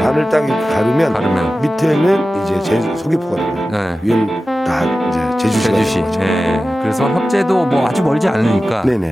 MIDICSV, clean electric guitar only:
0, 0, Header, 1, 2, 480
1, 0, Start_track
1, 0, Key_signature, 0, "minor"
1, 0, Tempo, 722892
1, 1040, Time_signature, 4, 2, 24, 8
1, 5783, End_track
2, 0, Start_track
2, 0, Title_t, "Clean electric guitar"
2, 0, Program_c, 0, 27
2, 316, Note_on_c, 0, 53, 77
2, 320, Note_on_c, 0, 60, 80
2, 320, Note_on_c, 0, 62, 80
2, 326, Note_on_c, 0, 69, 86
2, 393, Note_off_c, 0, 53, 0
2, 395, Note_off_c, 0, 60, 0
2, 395, Note_off_c, 0, 62, 0
2, 398, Note_off_c, 0, 69, 0
2, 447, Note_on_c, 0, 69, 65
2, 453, Note_on_c, 0, 62, 62
2, 454, Note_on_c, 0, 60, 55
2, 457, Note_on_c, 0, 53, 53
2, 499, Note_off_c, 0, 69, 0
2, 502, Note_off_c, 0, 60, 0
2, 502, Note_off_c, 0, 62, 0
2, 504, Note_off_c, 0, 53, 0
2, 798, Note_on_c, 0, 53, 80
2, 802, Note_on_c, 0, 60, 75
2, 804, Note_on_c, 0, 62, 87
2, 808, Note_on_c, 0, 69, 88
2, 874, Note_off_c, 0, 53, 0
2, 876, Note_off_c, 0, 60, 0
2, 877, Note_off_c, 0, 62, 0
2, 879, Note_off_c, 0, 69, 0
2, 925, Note_on_c, 0, 69, 64
2, 929, Note_on_c, 0, 62, 62
2, 931, Note_on_c, 0, 60, 49
2, 934, Note_on_c, 0, 53, 48
2, 978, Note_off_c, 0, 69, 0
2, 980, Note_off_c, 0, 62, 0
2, 981, Note_off_c, 0, 60, 0
2, 982, Note_off_c, 0, 53, 0
2, 1277, Note_on_c, 0, 53, 85
2, 1281, Note_on_c, 0, 59, 87
2, 1283, Note_on_c, 0, 62, 88
2, 1286, Note_on_c, 0, 67, 93
2, 1353, Note_off_c, 0, 53, 0
2, 1355, Note_off_c, 0, 59, 0
2, 1356, Note_off_c, 0, 62, 0
2, 1358, Note_off_c, 0, 67, 0
2, 1406, Note_on_c, 0, 67, 68
2, 1410, Note_on_c, 0, 62, 67
2, 1412, Note_on_c, 0, 59, 67
2, 1415, Note_on_c, 0, 53, 53
2, 1459, Note_off_c, 0, 67, 0
2, 1461, Note_off_c, 0, 62, 0
2, 1462, Note_off_c, 0, 59, 0
2, 1463, Note_off_c, 0, 53, 0
2, 1756, Note_on_c, 0, 53, 74
2, 1760, Note_on_c, 0, 59, 73
2, 1766, Note_on_c, 0, 62, 79
2, 1767, Note_on_c, 0, 67, 87
2, 1833, Note_off_c, 0, 53, 0
2, 1835, Note_off_c, 0, 59, 0
2, 1838, Note_off_c, 0, 62, 0
2, 1839, Note_off_c, 0, 67, 0
2, 1881, Note_on_c, 0, 67, 67
2, 1886, Note_on_c, 0, 62, 64
2, 1890, Note_on_c, 0, 59, 56
2, 1893, Note_on_c, 0, 53, 54
2, 1936, Note_off_c, 0, 67, 0
2, 1939, Note_off_c, 0, 62, 0
2, 1941, Note_off_c, 0, 59, 0
2, 1942, Note_off_c, 0, 53, 0
2, 2236, Note_on_c, 0, 53, 79
2, 2238, Note_on_c, 0, 60, 89
2, 2243, Note_on_c, 0, 64, 90
2, 2244, Note_on_c, 0, 69, 86
2, 2313, Note_off_c, 0, 53, 0
2, 2314, Note_off_c, 0, 60, 0
2, 2316, Note_off_c, 0, 64, 0
2, 2317, Note_off_c, 0, 69, 0
2, 2365, Note_on_c, 0, 69, 62
2, 2367, Note_on_c, 0, 64, 66
2, 2370, Note_on_c, 0, 60, 52
2, 2374, Note_on_c, 0, 53, 54
2, 2418, Note_off_c, 0, 69, 0
2, 2419, Note_off_c, 0, 64, 0
2, 2421, Note_off_c, 0, 60, 0
2, 2423, Note_off_c, 0, 53, 0
2, 2717, Note_on_c, 0, 53, 77
2, 2721, Note_on_c, 0, 60, 82
2, 2723, Note_on_c, 0, 64, 89
2, 2726, Note_on_c, 0, 69, 85
2, 2793, Note_off_c, 0, 53, 0
2, 2796, Note_off_c, 0, 60, 0
2, 2796, Note_off_c, 0, 64, 0
2, 2798, Note_off_c, 0, 69, 0
2, 2841, Note_on_c, 0, 69, 59
2, 2845, Note_on_c, 0, 64, 54
2, 2849, Note_on_c, 0, 60, 46
2, 2852, Note_on_c, 0, 53, 47
2, 2896, Note_off_c, 0, 69, 0
2, 2898, Note_off_c, 0, 64, 0
2, 2900, Note_off_c, 0, 60, 0
2, 2902, Note_off_c, 0, 53, 0
2, 3191, Note_on_c, 0, 55, 90
2, 3198, Note_on_c, 0, 60, 99
2, 3200, Note_on_c, 0, 64, 92
2, 3202, Note_on_c, 0, 69, 90
2, 3271, Note_off_c, 0, 55, 0
2, 3274, Note_off_c, 0, 60, 0
2, 3275, Note_off_c, 0, 64, 0
2, 3276, Note_off_c, 0, 69, 0
2, 3321, Note_on_c, 0, 69, 65
2, 3324, Note_on_c, 0, 64, 61
2, 3328, Note_on_c, 0, 60, 55
2, 3331, Note_on_c, 0, 55, 55
2, 3376, Note_off_c, 0, 69, 0
2, 3378, Note_off_c, 0, 64, 0
2, 3379, Note_off_c, 0, 60, 0
2, 3381, Note_off_c, 0, 55, 0
2, 3675, Note_on_c, 0, 55, 77
2, 3676, Note_on_c, 0, 60, 84
2, 3680, Note_on_c, 0, 64, 89
2, 3684, Note_on_c, 0, 69, 90
2, 3752, Note_off_c, 0, 55, 0
2, 3753, Note_off_c, 0, 60, 0
2, 3755, Note_off_c, 0, 64, 0
2, 3757, Note_off_c, 0, 69, 0
2, 3803, Note_on_c, 0, 69, 64
2, 3807, Note_on_c, 0, 64, 58
2, 3809, Note_on_c, 0, 60, 57
2, 3813, Note_on_c, 0, 55, 50
2, 3857, Note_off_c, 0, 69, 0
2, 3859, Note_off_c, 0, 64, 0
2, 3860, Note_off_c, 0, 60, 0
2, 3862, Note_off_c, 0, 55, 0
2, 4158, Note_on_c, 0, 57, 80
2, 4162, Note_on_c, 0, 60, 80
2, 4162, Note_on_c, 0, 65, 78
2, 4167, Note_on_c, 0, 69, 84
2, 4233, Note_off_c, 0, 57, 0
2, 4236, Note_off_c, 0, 60, 0
2, 4236, Note_off_c, 0, 65, 0
2, 4238, Note_off_c, 0, 69, 0
2, 4286, Note_on_c, 0, 69, 62
2, 4289, Note_on_c, 0, 65, 61
2, 4293, Note_on_c, 0, 60, 65
2, 4295, Note_on_c, 0, 57, 50
2, 4339, Note_off_c, 0, 69, 0
2, 4340, Note_off_c, 0, 65, 0
2, 4342, Note_off_c, 0, 60, 0
2, 4343, Note_off_c, 0, 57, 0
2, 4639, Note_on_c, 0, 57, 88
2, 4640, Note_on_c, 0, 60, 95
2, 4645, Note_on_c, 0, 65, 97
2, 4649, Note_on_c, 0, 69, 88
2, 4714, Note_off_c, 0, 57, 0
2, 4714, Note_off_c, 0, 60, 0
2, 4717, Note_off_c, 0, 65, 0
2, 4719, Note_off_c, 0, 69, 0
2, 4766, Note_on_c, 0, 69, 60
2, 4769, Note_on_c, 0, 65, 56
2, 4773, Note_on_c, 0, 60, 51
2, 4775, Note_on_c, 0, 57, 49
2, 4818, Note_off_c, 0, 69, 0
2, 4820, Note_off_c, 0, 65, 0
2, 4821, Note_off_c, 0, 60, 0
2, 4822, Note_off_c, 0, 57, 0
2, 5117, Note_on_c, 0, 53, 91
2, 5120, Note_on_c, 0, 59, 97
2, 5126, Note_on_c, 0, 62, 93
2, 5127, Note_on_c, 0, 67, 93
2, 5192, Note_off_c, 0, 53, 0
2, 5194, Note_off_c, 0, 59, 0
2, 5197, Note_off_c, 0, 62, 0
2, 5197, Note_off_c, 0, 67, 0
2, 5247, Note_on_c, 0, 67, 68
2, 5250, Note_on_c, 0, 62, 60
2, 5251, Note_on_c, 0, 59, 57
2, 5256, Note_on_c, 0, 53, 53
2, 5298, Note_off_c, 0, 67, 0
2, 5300, Note_off_c, 0, 59, 0
2, 5300, Note_off_c, 0, 62, 0
2, 5303, Note_off_c, 0, 53, 0
2, 5597, Note_on_c, 0, 53, 75
2, 5601, Note_on_c, 0, 59, 77
2, 5603, Note_on_c, 0, 62, 83
2, 5605, Note_on_c, 0, 67, 80
2, 5672, Note_off_c, 0, 53, 0
2, 5674, Note_off_c, 0, 59, 0
2, 5675, Note_off_c, 0, 62, 0
2, 5676, Note_off_c, 0, 67, 0
2, 5725, Note_on_c, 0, 67, 69
2, 5731, Note_on_c, 0, 62, 56
2, 5733, Note_on_c, 0, 59, 59
2, 5738, Note_on_c, 0, 53, 52
2, 5777, Note_off_c, 0, 67, 0
2, 5780, Note_off_c, 0, 62, 0
2, 5781, Note_off_c, 0, 59, 0
2, 5783, Note_off_c, 0, 53, 0
2, 5783, End_track
0, 0, End_of_file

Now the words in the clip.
반을 딱 이렇게 가르면, 가르면. 밑에는 이제 제주 소개포가 되고요. 네. 위에는 다 이제 제주시가 제주시. 되는 거죠. 예. 그래서 협재도 뭐 아주 멀지 않으니까 네네.